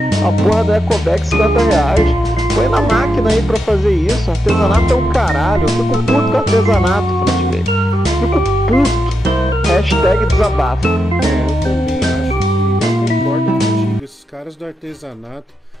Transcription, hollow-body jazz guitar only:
0.38 0.50 D#3 medium
0.38 0.51 A3 medium
0.38 0.51 C4 medium
1.32 1.92 F3 soft
1.32 1.93 G#3 soft
1.32 1.93 D4 medium
1.98 2.10 F3 medium
1.98 2.10 G#3 medium
1.98 2.10 D4 medium
2.91 3.51 F3 soft
2.91 3.51 G#3 medium
2.91 3.52 D4 medium
4.48 5.09 D#3 medium
4.48 5.10 A3 medium
4.48 5.10 C4 medium
6.08 6.31 G3 medium
6.08 6.31 C4 medium
6.08 6.32 E4 medium
7.27 7.50 D3 soft
7.27 7.50 A#3 medium
7.27 7.50 C4 medium
7.27 7.51 F#4 medium
9.25 9.48 G3 medium
9.25 9.49 A#3 medium
9.25 9.49 E4 medium
9.91 10.03 G3 medium
9.91 10.03 A#3 medium
9.91 10.04 E4 medium
10.84 11.07 D#3 soft
10.84 11.07 A3 medium
10.84 11.08 C4 medium
11.23 11.46 D#3 medium
11.23 11.47 A3 medium
11.23 11.47 C4 medium
13.48 13.98 G3 medium
13.48 13.99 E4 medium

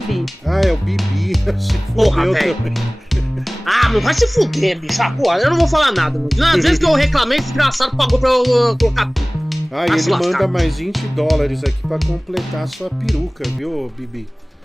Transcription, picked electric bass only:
0.10 0.24 C3 medium
0.46 0.60 D#2 medium
0.81 1.24 G2 medium
1.34 1.77 G2 loud
1.88 2.02 A#1 medium
2.05 2.34 C3 medium
2.58 2.87 A#2 medium
3.11 3.40 C3 medium
3.83 4.12 C3 medium
4.37 4.65 D#3 medium
4.90 5.18 C3 medium
5.43 5.72 C3 medium
5.96 6.25 C3 medium
6.32 6.60 C3 medium
6.85 7.14 D#3 medium
7.39 7.67 C3 loud
7.92 8.21 C3 medium
8.46 8.74 C3 medium
8.81 9.10 C3 medium
9.34 9.63 D#3 medium
9.88 10.16 C3 medium
10.41 10.70 C3 medium
10.95 11.24 C3 medium
11.30 11.59 C3 medium
11.84 12.13 D#3 medium
12.38 12.66 C3 medium
12.91 13.20 C3 medium
13.44 13.59 C3 medium

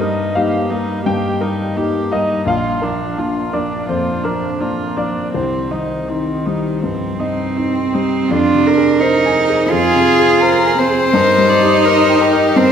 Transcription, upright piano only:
0.00 1.01 G2 medium
0.00 0.56 A#4 soft
0.00 0.31 D#5 medium
0.35 0.91 D#4 soft
0.35 1.01 F5 medium
0.72 1.27 A#3 soft
1.06 2.43 G2 soft
1.06 2.08 G5 medium
1.41 1.97 A#4 soft
1.77 2.33 D#4 soft
2.11 2.47 A#3 soft
2.11 2.45 D#5 medium
2.46 3.84 A#1 soft
2.46 3.50 F5 medium
2.82 3.39 A#4 soft
3.18 3.74 D4 soft
3.53 4.10 A#3 soft
3.53 3.86 D5 medium
3.89 4.46 F2 soft
3.89 4.22 C5 medium
4.25 4.93 A#4 medium
4.61 5.19 D4 soft
4.97 5.34 A#3 soft
4.97 5.32 D5 medium
5.34 6.79 C2 soft
5.34 7.90 C5 soft
5.71 6.31 D#5 soft
6.10 6.69 D#4 soft
6.47 7.06 G3 soft
6.84 7.42 G2 soft
7.20 7.79 D#5 soft
7.57 8.16 D#4 soft
7.95 8.31 G3 soft
8.31 9.68 F2 medium
8.54 8.92 C3 soft
8.77 9.15 G#4 soft
9.01 9.39 C5 soft
9.26 9.63 G#5 soft
9.49 9.86 G#4 soft
9.72 11.10 F2 soft
9.95 10.33 C3 soft
10.19 10.57 G#4 soft
10.42 10.80 C5 soft
10.66 11.04 G#5 soft
10.90 11.14 G#4 soft
11.14 12.52 G2 medium
11.38 11.76 G3 soft
11.61 11.99 G4 soft
11.85 12.23 A#4 soft
12.09 12.47 G5 soft
12.33 12.71 A#4 soft
12.56 12.72 G2 soft

